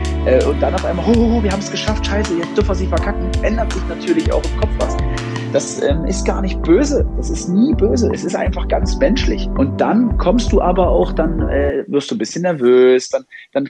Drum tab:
CC |------------------------------------------------|------------------------------------------------|x-----------------------------------------------|------------------------------------------------|
HH |x-----x-----x-----x-----x-----x-----x-----------|x-----x-----x-----x-x-x-x-----x-----x-----------|x-----x-----x-----x-----x-----x-----x-----------|x-----x-----x-----x-----x-----x-----x-----------|
CP |------------x-----------------------x-----------|------------x-----------------------x-----------|------------------------------------------------|------------------------------------------------|
SD |---------------------------------------r--------|---------------------------------------r--------|------------r-----------------------r-----------|------------r-----------------------r-----------|
BD |------------------o-----------o-----------o-----|o-----o--------------o-----o-----o--------------|o-----------------o-----------o-----------o-----|o-----o--------------o-----o-----o--------o-----|